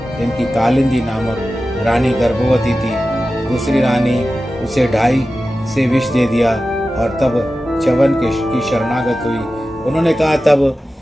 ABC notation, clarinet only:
X:1
M:6/8
L:1/8
Q:3/8=103
K:Cdor
V:1 name="Clarinet"
c4- c z | [K:Dm] B A2 B c2 | ^c3 e2 A | F d2 c2 B |
A3 z3 | C D2 G2 F | E D2 E3 | E3 D3 |
E4- E z |]